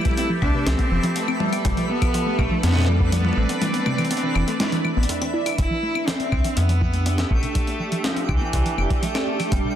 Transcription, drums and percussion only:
0.01 claves soft
0.05 kick loud
0.05 closed hi-hat medium
0.05 high tom medium
0.05 claves soft
0.11 high tom medium
0.11 claves soft
0.17 closed hi-hat medium
0.42 kick loud
0.42 claves medium
0.67 snare loud
0.67 closed hi-hat medium
0.79 kick medium
0.79 closed hi-hat soft
1.03 closed hi-hat soft
1.16 closed hi-hat medium
1.28 claves soft
1.40 high tom loud
1.53 closed hi-hat soft
1.53 claves soft
1.65 kick loud
1.65 closed hi-hat medium
1.65 high tom loud
1.77 closed hi-hat soft
2.02 kick loud
2.02 closed hi-hat medium
2.02 claves medium
2.14 closed hi-hat medium
2.39 kick loud
2.39 claves medium
2.63 snare medium
2.63 closed hi-hat medium
2.66 snare medium
2.70 snare medium
2.72 snare medium
2.76 snare medium
2.79 snare medium
2.82 snare medium
2.85 snare loud
3.00 kick medium
3.12 closed hi-hat medium
3.12 high tom soft
3.17 high tom medium
3.21 high tom medium
3.25 high tom medium
3.29 high tom medium
3.33 high tom medium
3.49 closed hi-hat medium
3.62 closed hi-hat medium
3.62 high tom loud
3.74 closed hi-hat soft
3.86 high tom medium
3.86 claves medium
3.98 closed hi-hat soft
3.98 claves medium
4.05 closed hi-hat soft
4.11 closed hi-hat medium
4.17 closed hi-hat soft
4.35 claves medium
4.48 closed hi-hat soft
4.60 snare loud
4.60 closed hi-hat medium
4.72 closed hi-hat soft
4.85 claves soft
5.03 closed hi-hat soft
5.09 closed hi-hat medium
5.22 closed hi-hat soft
5.22 claves medium
5.46 closed hi-hat medium
5.46 claves soft
5.49 claves soft
5.55 kick loud
5.55 closed hi-hat medium
5.55 claves soft
5.65 claves soft
5.68 claves soft
5.95 claves medium
6.08 snare loud
6.08 closed hi-hat medium
6.20 closed hi-hat soft
6.32 kick loud
6.32 claves medium
6.44 closed hi-hat medium
6.57 closed hi-hat medium
6.69 closed hi-hat soft
6.81 kick loud
6.94 closed hi-hat soft
7.06 closed hi-hat medium
7.18 snare loud
7.18 closed hi-hat soft
7.30 kick loud
7.43 closed hi-hat soft
7.55 kick loud
7.55 closed hi-hat medium
7.67 closed hi-hat soft
7.92 closed hi-hat soft
8.04 snare loud
8.04 closed hi-hat medium
8.16 closed hi-hat soft
8.29 kick loud
8.29 claves soft
8.53 kick medium
8.53 closed hi-hat medium
8.66 closed hi-hat soft
8.78 claves soft
8.90 kick loud
8.90 closed hi-hat soft
9.03 closed hi-hat medium
9.15 snare loud
9.15 closed hi-hat soft
9.15 claves soft
9.40 closed hi-hat soft
9.40 claves soft
9.52 kick loud
9.52 closed hi-hat medium

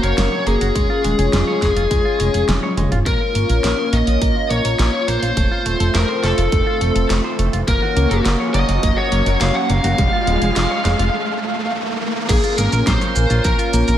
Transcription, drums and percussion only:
0.03 closed hi-hat medium
0.18 snare loud
0.18 closed hi-hat medium
0.47 closed hi-hat medium
0.61 closed hi-hat medium
0.75 kick loud
0.75 closed hi-hat medium
1.04 closed hi-hat medium
1.19 closed hi-hat medium
1.33 snare loud
1.33 closed hi-hat medium
1.62 kick medium
1.62 snare medium
1.62 closed hi-hat medium
1.77 closed hi-hat medium
1.91 kick loud
1.91 closed hi-hat medium
2.20 closed hi-hat medium
2.34 closed hi-hat medium
2.49 snare loud
2.49 closed hi-hat medium
2.63 high tom medium
2.77 closed hi-hat medium
2.77 mid tom medium
2.92 closed hi-hat medium
2.92 mid tom medium
3.06 kick loud
3.06 closed hi-hat medium
3.35 closed hi-hat medium
3.50 closed hi-hat medium
3.64 snare loud
3.64 closed hi-hat medium
3.93 closed hi-hat medium
4.07 closed hi-hat medium
4.22 kick loud
4.22 closed hi-hat medium
4.50 closed hi-hat medium
4.65 closed hi-hat medium
4.79 snare loud
4.79 closed hi-hat loud
5.08 closed hi-hat medium
5.23 closed hi-hat medium
5.37 kick loud
5.37 closed hi-hat loud
5.66 closed hi-hat medium
5.80 closed hi-hat medium
5.95 snare loud
5.95 closed hi-hat medium
6.24 snare medium
6.24 closed hi-hat medium
6.38 closed hi-hat medium
6.52 kick loud
6.52 closed hi-hat loud
6.81 closed hi-hat medium
6.96 closed hi-hat medium
7.10 snare loud
7.10 closed hi-hat medium
7.39 closed hi-hat medium
7.53 closed hi-hat medium
7.68 kick loud
7.68 closed hi-hat medium
7.97 closed hi-hat medium
8.11 closed hi-hat medium
8.25 snare loud
8.25 closed hi-hat medium
8.54 closed hi-hat medium
8.69 closed hi-hat medium
8.83 kick loud
8.83 closed hi-hat loud
9.12 closed hi-hat medium
9.26 closed hi-hat medium
9.41 snare loud
9.41 closed hi-hat medium
9.70 closed hi-hat medium
9.84 closed hi-hat medium
9.98 kick loud
9.98 closed hi-hat medium
10.27 closed hi-hat medium
10.42 closed hi-hat medium
10.56 snare loud
10.56 closed hi-hat medium
10.85 snare medium
10.85 closed hi-hat medium
10.99 closed hi-hat medium
12.29 kick loud
12.29 closed hi-hat loud
12.29 crash loud
12.29 shaker soft
12.44 closed hi-hat soft
12.44 shaker soft
12.58 closed hi-hat medium
12.58 shaker medium
12.73 closed hi-hat soft
12.73 shaker soft
12.87 kick loud
12.87 snare loud
12.87 closed hi-hat loud
12.87 shaker soft
13.01 closed hi-hat soft
13.01 shaker soft
13.16 closed hi-hat soft
13.16 shaker medium
13.30 closed hi-hat soft
13.30 shaker soft
13.45 kick loud
13.45 closed hi-hat loud
13.45 shaker soft
13.59 closed hi-hat soft
13.59 shaker soft
13.73 closed hi-hat medium
13.73 shaker medium
13.88 closed hi-hat soft
13.88 shaker soft

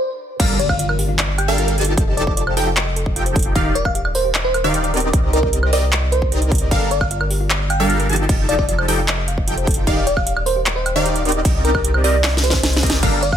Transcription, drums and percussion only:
0.40 kick loud
0.40 closed hi-hat medium
0.40 crash loud
0.60 closed hi-hat medium
0.69 kick medium
0.69 high woodblock medium
0.79 closed hi-hat medium
0.89 high woodblock medium
0.99 open hi-hat medium
1.19 clap loud
1.19 closed hi-hat medium
1.38 closed hi-hat medium
1.38 high woodblock medium
1.58 closed hi-hat medium
1.68 closed hi-hat medium
1.78 closed hi-hat medium
1.81 closed hi-hat medium
1.85 closed hi-hat medium
1.98 kick loud
1.98 closed hi-hat medium
2.17 closed hi-hat medium
2.27 kick medium
2.37 closed hi-hat medium
2.47 high woodblock medium
2.57 open hi-hat medium
2.77 clap loud
2.77 closed hi-hat medium
2.96 closed hi-hat medium
3.06 kick medium
3.16 closed hi-hat medium
3.26 closed hi-hat medium
3.36 kick loud
3.36 closed hi-hat soft
3.39 closed hi-hat medium
3.43 closed hi-hat medium
3.56 kick loud
3.56 closed hi-hat medium
3.75 closed hi-hat medium
3.85 kick medium
3.85 high woodblock medium
3.95 closed hi-hat medium
4.05 high woodblock medium
4.15 open hi-hat medium
4.35 clap loud
4.35 closed hi-hat medium
4.54 closed hi-hat medium
4.54 high woodblock medium
4.74 closed hi-hat medium
4.84 closed hi-hat medium
4.94 closed hi-hat soft
4.97 closed hi-hat medium
5.00 closed hi-hat medium
5.13 kick loud
5.13 closed hi-hat medium
5.33 closed hi-hat medium
5.43 kick medium
5.53 closed hi-hat medium
5.63 high woodblock medium
5.73 open hi-hat medium
5.92 clap loud
5.92 closed hi-hat medium
6.12 closed hi-hat medium
6.22 kick medium
6.32 closed hi-hat medium
6.42 closed hi-hat medium
6.52 kick loud
6.52 closed hi-hat soft
6.55 closed hi-hat medium
6.58 closed hi-hat medium
6.71 kick loud
6.71 closed hi-hat medium
6.71 crash soft
6.91 closed hi-hat medium
7.01 kick medium
7.01 high woodblock medium
7.11 closed hi-hat medium
7.21 high woodblock medium
7.31 open hi-hat medium
7.50 clap loud
7.50 closed hi-hat medium
7.70 closed hi-hat medium
7.70 high woodblock medium
7.90 closed hi-hat medium
8.00 closed hi-hat medium
8.10 closed hi-hat soft
8.13 closed hi-hat medium
8.16 closed hi-hat medium
8.29 kick loud
8.29 closed hi-hat medium
8.29 crash soft
8.49 closed hi-hat medium
8.59 kick medium
8.69 closed hi-hat medium
8.79 high woodblock medium
8.88 open hi-hat medium
9.08 clap loud
9.08 closed hi-hat medium
9.28 closed hi-hat medium
9.38 kick medium
9.48 closed hi-hat medium
9.58 closed hi-hat medium
9.67 kick loud
9.67 closed hi-hat medium
9.71 closed hi-hat medium
9.74 closed hi-hat medium
9.87 kick loud
9.87 closed hi-hat medium
9.87 crash soft
10.07 closed hi-hat medium
10.17 kick medium
10.17 high woodblock medium
10.27 closed hi-hat medium
10.37 high woodblock medium
10.46 open hi-hat loud
10.66 clap loud
10.66 closed hi-hat medium
10.86 closed hi-hat medium
10.86 high woodblock medium
11.06 closed hi-hat medium
11.16 closed hi-hat medium
11.25 closed hi-hat medium
11.29 closed hi-hat medium
11.32 closed hi-hat medium
11.45 kick loud
11.45 closed hi-hat medium
11.45 crash soft
11.65 closed hi-hat medium
11.75 kick medium
11.75 high woodblock medium
11.85 closed hi-hat medium
11.94 high woodblock medium
12.04 open hi-hat medium
12.24 snare medium
12.24 clap loud
12.24 closed hi-hat medium
12.37 snare medium
12.44 closed hi-hat medium
12.50 kick medium
12.50 snare medium
12.63 snare medium
12.63 closed hi-hat medium
12.73 snare loud
12.73 closed hi-hat medium
12.83 kick loud
12.83 closed hi-hat medium
12.86 snare loud
12.86 closed hi-hat medium
12.90 closed hi-hat medium
13.03 kick loud
13.03 closed hi-hat medium
13.03 crash medium
13.03 crash soft
13.23 closed hi-hat medium
13.32 kick medium
13.32 high woodblock medium

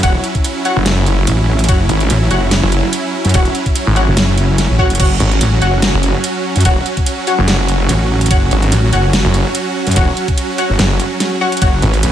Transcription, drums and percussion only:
0.03 kick loud
0.03 closed hi-hat medium
0.03 ride medium
0.24 closed hi-hat soft
0.35 kick medium
0.35 closed hi-hat soft
0.44 closed hi-hat medium
0.44 ride soft
0.65 closed hi-hat medium
0.86 snare loud
0.86 closed hi-hat medium
0.86 ride medium
1.06 closed hi-hat medium
1.27 closed hi-hat medium
1.27 ride soft
1.59 closed hi-hat soft
1.64 closed hi-hat medium
1.69 kick loud
1.69 closed hi-hat medium
1.69 ride medium
1.89 closed hi-hat medium
2.00 closed hi-hat soft
2.10 closed hi-hat medium
2.10 ride soft
2.31 closed hi-hat medium
2.51 snare loud
2.51 closed hi-hat medium
2.51 ride medium
2.72 closed hi-hat medium
2.93 closed hi-hat medium
2.93 ride soft
3.25 closed hi-hat soft
3.29 closed hi-hat medium
3.34 kick loud
3.34 closed hi-hat medium
3.34 ride medium
3.45 closed hi-hat soft
3.55 closed hi-hat medium
3.66 kick medium
3.66 closed hi-hat soft
3.75 closed hi-hat medium
3.75 ride soft
3.96 closed hi-hat medium
4.17 snare loud
4.17 closed hi-hat medium
4.17 ride medium
4.38 closed hi-hat medium
4.58 snare medium
4.58 closed hi-hat medium
4.58 ride medium
4.79 kick medium
4.90 closed hi-hat medium
4.95 closed hi-hat medium
5.00 kick loud
5.00 closed hi-hat medium
5.00 ride medium
5.00 crash medium
5.20 closed hi-hat medium
5.32 closed hi-hat soft
5.41 closed hi-hat medium
5.41 ride soft
5.62 closed hi-hat medium
5.82 snare loud
5.82 closed hi-hat medium
5.82 ride medium
6.03 closed hi-hat medium
6.24 closed hi-hat medium
6.24 ride soft
6.56 closed hi-hat medium
6.60 closed hi-hat medium
6.65 kick loud
6.65 closed hi-hat medium
6.65 ride medium
6.86 closed hi-hat medium
6.97 kick medium
6.97 closed hi-hat soft
7.06 closed hi-hat medium
7.06 ride soft
7.27 closed hi-hat medium
7.48 snare loud
7.48 closed hi-hat medium
7.48 ride medium
7.68 closed hi-hat medium
7.89 closed hi-hat medium
7.89 ride soft
8.21 closed hi-hat medium
8.26 closed hi-hat medium
8.31 kick loud
8.31 closed hi-hat medium
8.31 ride medium
8.51 closed hi-hat medium
8.63 closed hi-hat soft
8.72 closed hi-hat medium
8.72 ride soft
8.93 closed hi-hat medium
9.13 snare loud
9.13 closed hi-hat medium
9.13 ride medium
9.34 closed hi-hat medium
9.55 closed hi-hat medium
9.55 ride soft
9.87 closed hi-hat medium
9.91 closed hi-hat medium
9.96 kick loud
9.96 closed hi-hat medium
9.96 ride medium
10.17 closed hi-hat medium
10.28 kick medium
10.28 closed hi-hat soft
10.38 closed hi-hat medium
10.38 ride soft
10.58 closed hi-hat medium
10.79 snare loud
10.79 closed hi-hat medium
10.79 ride medium
11.00 closed hi-hat medium
11.20 snare medium
11.20 closed hi-hat medium
11.20 ride soft
11.52 closed hi-hat soft
11.57 closed hi-hat medium
11.62 kick loud
11.62 closed hi-hat medium
11.62 ride medium
11.82 closed hi-hat soft
11.94 closed hi-hat soft
12.03 closed hi-hat medium
12.03 ride soft

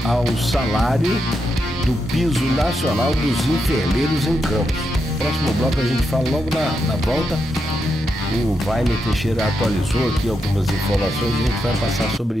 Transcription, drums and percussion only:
0.01 open hi-hat medium
0.27 snare loud
0.27 open hi-hat medium
0.53 kick loud
0.53 open hi-hat medium
0.79 kick medium
0.79 open hi-hat medium
1.05 open hi-hat medium
1.32 snare loud
1.32 open hi-hat medium
1.57 kick loud
1.57 open hi-hat medium
1.83 kick loud
1.83 open hi-hat medium
2.09 open hi-hat medium
2.35 snare loud
2.35 open hi-hat medium
2.61 kick loud
2.61 open hi-hat medium
2.87 open hi-hat medium
3.13 kick loud
3.13 open hi-hat medium
3.38 snare loud
3.38 open hi-hat medium
3.65 kick loud
3.65 open hi-hat medium
3.91 kick loud
3.91 open hi-hat medium
4.17 open hi-hat medium
4.42 snare loud
4.42 open hi-hat medium
4.69 kick loud
4.69 open hi-hat medium
4.94 kick medium
4.94 open hi-hat medium
5.20 open hi-hat medium
5.47 snare loud
5.47 open hi-hat medium
5.72 kick loud
5.72 open hi-hat medium
5.98 kick medium
5.98 open hi-hat medium
6.25 open hi-hat soft
6.51 snare loud
6.51 open hi-hat medium
6.78 open hi-hat medium
7.03 kick loud
7.03 open hi-hat medium
7.30 open hi-hat medium
7.55 snare loud
7.55 open hi-hat medium
7.82 open hi-hat medium
8.08 kick medium
8.08 open hi-hat medium
8.34 open hi-hat medium
8.60 snare loud
8.60 open hi-hat medium
8.86 kick loud
8.86 open hi-hat medium
9.13 kick loud
9.13 open hi-hat medium
9.39 open hi-hat medium
9.64 snare loud
9.64 open hi-hat medium
9.90 kick loud
9.90 open hi-hat medium
10.16 kick medium
10.16 open hi-hat medium
10.43 open hi-hat medium
10.68 snare loud
10.68 open hi-hat medium
10.94 kick loud
10.94 open hi-hat medium
11.21 open hi-hat medium
11.47 kick loud
11.47 open hi-hat medium
11.74 snare medium
11.87 snare medium
12.00 snare medium
12.14 snare medium

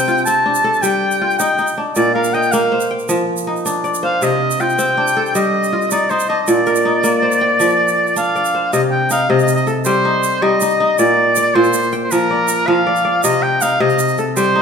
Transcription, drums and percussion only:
0.08 shaker soft
0.17 shaker soft
0.26 shaker medium
0.55 shaker medium
0.74 shaker soft
0.83 shaker medium
1.11 shaker soft
1.31 shaker soft
1.40 shaker medium
1.58 shaker soft
1.67 shaker soft
1.96 shaker medium
2.24 shaker soft
2.34 shaker soft
2.43 shaker soft
2.52 shaker medium
2.80 shaker soft
2.99 shaker soft
3.09 shaker medium
3.37 shaker soft
3.56 shaker soft
3.66 shaker medium
3.84 shaker soft
3.94 shaker medium
4.22 shaker medium
4.51 shaker soft
4.60 shaker soft
4.70 shaker soft
4.79 shaker medium
5.07 shaker soft
5.26 shaker soft
5.35 shaker medium
5.64 shaker soft
5.82 shaker soft
5.91 shaker medium
6.10 shaker soft
6.20 shaker soft
6.47 shaker medium
6.66 shaker soft
6.76 shaker soft
7.04 shaker medium
7.32 shaker soft
7.60 shaker medium
7.69 shaker soft
7.88 shaker soft
8.07 shaker soft
8.16 shaker medium
8.36 shaker soft
8.45 shaker soft
8.73 shaker medium
9.10 shaker medium
9.39 shaker soft
9.48 shaker medium
9.57 shaker soft
9.67 shaker soft
9.85 shaker medium
10.23 shaker medium
10.61 shaker medium
10.70 shaker soft
10.98 shaker medium
11.36 shaker medium
11.64 shaker soft
11.73 shaker medium
11.83 shaker soft
11.92 shaker soft
12.11 shaker medium
12.48 shaker medium
12.96 shaker soft
13.23 shaker medium
13.61 shaker medium
13.90 shaker soft
13.99 shaker medium
14.08 shaker soft
14.18 shaker soft
14.37 shaker medium

